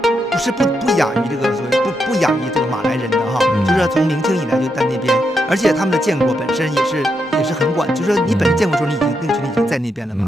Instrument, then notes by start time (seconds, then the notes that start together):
synth arpeggio sound
0.04 A#4
0.32 F5
0.60 C#4
0.88 G#4
1.16 A#3
1.44 G#4
1.72 C5
2.00 G5
2.28 D#4
2.56 A#4
2.84 C4
3.12 A#4
3.40 C5
3.68 G5
3.96 D#4
4.24 A#4
4.52 C4
4.80 A#4
5.08 C5
5.37 G5
5.65 D#4
5.93 A#4
6.21 C4
6.49 A#4
6.77 C5
7.05 G5
7.33 D#4
7.61 A#4
7.89 C4
8.17 A#4
8.45 A#4
8.73 F5
9.01 D4
9.29 G#4
9.57 A#3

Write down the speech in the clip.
不是不不亚于这个所谓不不亚于这个马来人的哈，嗯、就是从明清以来就在那边，而且他们的建国本身也是也是很晚，就是说你本身建国时候你已经、嗯、那个群体已经在那边了嘛。